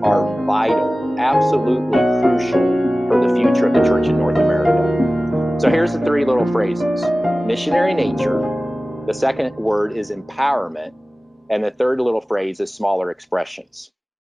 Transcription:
upright piano
0.04 G#1 G#2 G#4 C5 D#5 G#5
0.37 C4
0.68 D#4 A#4 D#5 A#5
1.02 C4
1.32 D#3 G#4 C5 G#5
1.64 C4
1.93 B1 B2 F#4 C#5 D#5 F#5
2.23 B2 F4 F5
2.52 F#3 C#4 F#4 C#5
2.84 B2
3.12 F#3 B3 B4
3.44 B2 C#4 C#5
3.74 D#1 D#2 D#4 F#4 A#4 D#5
4.07 D#3
4.35 F#3 D#4 D#5
4.65 D#3 F4 A#4 F5
5.00 A#2
5.32 D#3
5.66 A#1 A#2
6.02 D4
6.39 F3
6.80 D4 D5
7.03 D#5
7.24 F3 F5
7.71 D4 G#5
7.98 G#1
8.08 D#2
8.16 C3 C5
8.25 G#3
8.34 D#4
8.43 G#4

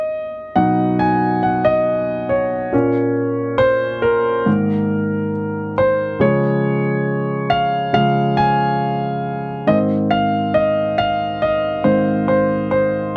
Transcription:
grand piano
Already playing: D#5
0.56 B2 F#3 D#4 F#5
0.99 G#5
1.43 F#5
1.65 D#5
2.29 C#5
2.72 A#2 A#3 C#4
3.58 C5
4.02 A#4
4.46 G#2 D#3 A#3
5.78 C5
6.20 C#3 F3 G#3 C#5
7.50 F5
7.93 C#3 F3 G#3 F5
8.37 G#5
9.67 G#2 D#3 C4 D#5
10.11 F5
10.54 D#5
10.98 F5
11.42 D#5
11.84 G#2 D#3 C4 C5
12.28 C5
12.71 C5

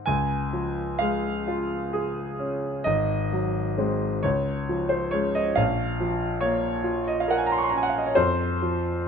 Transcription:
grand piano
0.06 C#2 G#5
0.53 F3
0.99 G#3 F5
1.48 F4
1.93 G#4
2.39 C#4
2.84 G#1 D#5
3.33 F#3
3.78 G#3 C4
4.23 C#2 C#5
4.69 F3
4.89 C5
5.11 G#3 C#4 C#5
5.35 D#5
5.55 A#1 F5
6.00 F3
6.41 A#3 C#5
6.84 F4
7.08 D#5
7.20 F5
7.28 A#4 F#5
7.38 G#5
7.46 A#5
7.52 C6
7.58 C#6
7.63 C6
7.69 C#4 A#5
7.77 G#5
7.83 F#5
7.89 F5
7.98 D#5
8.06 C#5
8.15 F2 C5
8.62 F3

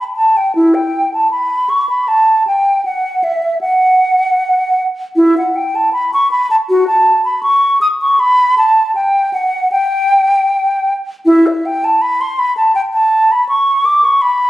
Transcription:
flute
0.16 A5
0.37 G5
0.55 E4
0.74 G5
1.14 A5
1.31 B5
1.69 C#6
1.89 B5
2.08 A5
2.47 G5
2.85 F#5
3.24 E5
3.61 F#5
5.16 E4
5.38 F#5
5.56 G5
5.75 A5
5.93 B5
6.13 C#6
6.31 B5
6.51 A5
6.69 F#4
6.88 A5
7.25 B5
7.43 C#6
7.81 D#6
8.01 C#6
8.20 B5
8.58 A5
8.95 G5
9.33 F#5
9.72 G5
11.26 E4
11.47 E5
11.66 G5
11.84 A5
12.02 B5
12.21 C6
12.39 B5
12.57 A5
12.75 G5
12.93 A5
13.32 B5
13.49 C#6
13.85 D6
14.04 C#6
14.22 B5

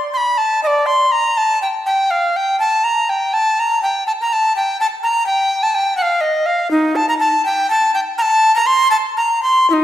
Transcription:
recorder
0.14 B5 C6
0.38 A5
0.63 D5 D#5
0.86 C6
1.12 A#5
1.37 A5
1.62 G5
1.86 G5
2.11 F5
2.36 G5
2.60 A5
2.84 A#5
3.09 G5
3.33 A5
3.60 A#5
3.83 G5
4.07 A5
4.21 A#5
4.33 A5
4.56 G5
4.81 A5
5.03 A#5
5.26 G5
5.63 A5
5.75 G5
5.97 F#5
6.02 F5
6.21 D#5
6.46 F5
6.71 D#4
6.96 A5
7.09 A#5
7.20 A5
7.46 G5
7.70 A5
7.94 G5
8.18 A5 A#5
8.56 A#5
8.66 C6
8.91 A5
9.17 A#5
9.43 C6
9.70 D#4 E4

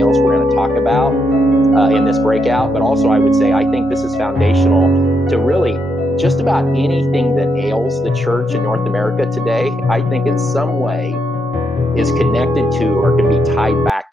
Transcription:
harp
Already playing: C#2 B3 B4 D5 F#5 D6
0.08 A5
0.27 D6
0.49 B4
0.69 D5
0.89 D2
1.11 C#4
1.31 E5
1.52 C#5
1.72 F#5
1.93 E6
2.14 C#5
2.36 E5
2.57 A2
2.77 C#4
2.99 E5
3.20 C#5
3.44 F#5
3.67 E6
3.90 C#5
4.13 E5
4.35 F#1 F#2
4.59 B3
4.81 E5
5.04 B4
5.27 F#5
5.50 E6
5.75 B4
5.98 E5
6.22 C#3
6.43 B3
6.66 E5
6.90 B4
7.13 F#5
7.37 E6
7.62 B4
7.85 E5
8.07 B2 D5
8.29 F#3 F#4
8.50 D4 D5
8.54 C#6
8.75 F#3
8.95 F#5
9.17 F#4
9.38 D5 C#6
9.60 F#3
9.82 B2 D5
10.05 F#3 F#4
10.26 D4 D5 C#6
10.46 F#3
10.68 F#5
10.90 F#4
11.12 D5 C#6
11.33 F#3
11.53 E2 D5
11.76 B2 G#4
11.96 D4 D5 C#6
12.20 B2
12.38 G#5
12.61 G#4
12.81 D5 C#6
13.02 B2
13.24 E2 D5
13.46 B2 G#4
13.67 D4 D5 C#6

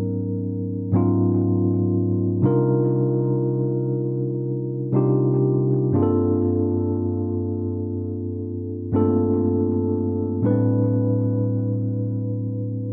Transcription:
tine electric piano
Already playing: G#2 F#3 B3 C#4 D#4 A#4
0.92 G#2 F#3 B3 C#4 D#4 F4
2.42 C3 G3 D4 D#4 F4
2.46 A#4
4.92 C3 G3 D4 D#4 F4
4.96 G4
5.92 G2 A#3 C4 D4 F4
5.96 G#4
6.03 A4
8.92 G2 A3 C4 D4 F4
8.96 A#3 A4
10.42 A2 G3 B3 D4 E4 B4
10.50 C4

